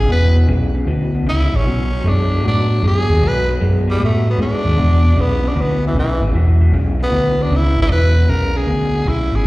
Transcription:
0.08 fingered electric bass E1, clean electric guitar E2 B2, tenor saxophone B4
0.35 clean electric guitar E2 B2
0.48 fingered electric bass B1, clean electric guitar E2 C#3
0.74 clean electric guitar E2 C#3
0.87 fingered electric bass D2, clean electric guitar E2 B2
1.14 clean electric guitar E2 B2
1.26 fingered electric bass C#2, clean electric guitar E2 C#3, tenor saxophone E4
1.53 fingered electric bass A1, clean electric guitar E2 C#3, tenor saxophone C#4
1.64 fingered electric bass B1, clean electric guitar B2 F#3
1.92 clean electric guitar B2 F#3
2.04 fingered electric bass F#2, clean electric guitar B2 G#3
2.08 tenor saxophone D4
2.31 clean electric guitar B2 G#3
2.44 fingered electric bass A2, clean electric guitar B2 F#3, tenor saxophone D4
2.70 clean electric guitar B2 F#3
2.82 fingered electric bass F#2, clean electric guitar B2 G#3
2.87 tenor saxophone G#4
3.09 fingered electric bass D#2, clean electric guitar B2 G#3
3.22 fingered electric bass B1, clean electric guitar B2 F#3
3.27 tenor saxophone B4
3.48 clean electric guitar B2 F#3
3.61 fingered electric bass F#2, clean electric guitar B2 G#3
3.88 clean electric guitar B2 G#3, tenor saxophone G3
4.00 fingered electric bass A2, clean electric guitar B2 F#3
4.05 tenor saxophone A3
4.26 clean electric guitar B2 F#3
4.30 tenor saxophone B3
4.38 fingered electric bass G#2, clean electric guitar B2 G#3, tenor saxophone D4
4.64 fingered electric bass D#2, clean electric guitar B2 G#3
4.77 fingered electric bass E1, clean electric guitar E2 B2
5.04 clean electric guitar E2 B2
5.16 fingered electric bass B1, clean electric guitar E2 C#3
5.21 tenor saxophone B3
5.43 clean electric guitar E2 C#3
5.48 tenor saxophone D4
5.56 fingered electric bass D2, clean electric guitar E2 B2
5.61 tenor saxophone B3
5.82 clean electric guitar E2 B2
5.87 tenor saxophone E3
5.95 fingered electric bass B1, clean electric guitar E2 C#3
5.99 tenor saxophone E3
6.20 fingered electric bass G#1, clean electric guitar E2 C#3
6.33 fingered electric bass E1, clean electric guitar E2 B2
6.61 clean electric guitar E2 B2
6.72 fingered electric bass B1, clean electric guitar E2 C#3
7.00 clean electric guitar E2 C#3, tenor saxophone B3
7.12 fingered electric bass D2, clean electric guitar E2 B2
7.38 clean electric guitar E2 B2
7.42 tenor saxophone D4
7.50 fingered electric bass C#2, clean electric guitar E2 C#3
7.56 tenor saxophone E4
7.76 fingered electric bass G#1, clean electric guitar E2 C#3
7.82 tenor saxophone E4
7.89 fingered electric bass E1, clean electric guitar E2 B2, tenor saxophone B4
8.16 clean electric guitar E2 B2
8.28 fingered electric bass B1, clean electric guitar E2 C#3, tenor saxophone A#4
8.55 clean electric guitar E2 C#3, tenor saxophone G#4
8.67 fingered electric bass D2, clean electric guitar E2 B2
8.94 clean electric guitar E2 B2
9.05 fingered electric bass B1, clean electric guitar E2 C#3, tenor saxophone E4
9.32 fingered electric bass G#1, clean electric guitar E2 C#3
9.36 tenor saxophone G#4

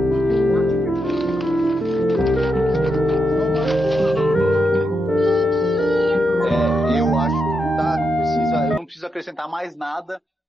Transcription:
Already playing: grand piano C2, clarinet G4
0.11 grand piano E4
0.30 grand piano A3
0.49 grand piano F3
0.68 grand piano D4
0.86 clarinet E4, grand piano E4
1.03 grand piano D4, clarinet F4
1.24 grand piano F3
1.42 grand piano D4, clarinet E4
1.63 grand piano E4
1.80 grand piano A3, clarinet A4
1.99 grand piano F3
2.16 grand piano C2, clarinet G4
2.36 grand piano G4, clarinet A#4
2.53 grand piano G3, clarinet A4
2.73 grand piano D#3, clarinet A#4
2.90 grand piano D#4, clarinet A4
3.12 grand piano G4
3.31 grand piano D#4
3.48 grand piano D#3
3.64 grand piano D#4, clarinet C5
3.84 grand piano G4
4.00 grand piano G3
4.17 grand piano D#3, clarinet A4
4.35 grand piano G2, clarinet A#4
4.54 grand piano G4
4.72 grand piano G3
4.90 grand piano F3
5.08 grand piano D4, clarinet A4
5.26 grand piano G4
5.43 grand piano D4
5.61 grand piano F3
5.78 grand piano D4, clarinet A#4
5.96 grand piano G4
6.14 grand piano G3
6.32 grand piano F3
6.50 grand piano D#2, clarinet D5
6.70 grand piano G4
6.84 clarinet D#5
6.89 grand piano A#3
6.94 clarinet F5
7.06 grand piano D#3, clarinet G5
7.13 clarinet A#5
7.20 clarinet A5
7.28 grand piano D#4, clarinet A#5
7.34 clarinet C6
7.41 clarinet A#5
7.45 grand piano G4
7.52 clarinet A5
7.59 clarinet G5
7.64 grand piano D#4
7.82 grand piano D#3
7.98 grand piano D#4, clarinet F5
8.18 grand piano G4
8.36 grand piano A#3
8.55 grand piano D#3
8.70 grand piano D#2, clarinet D#5

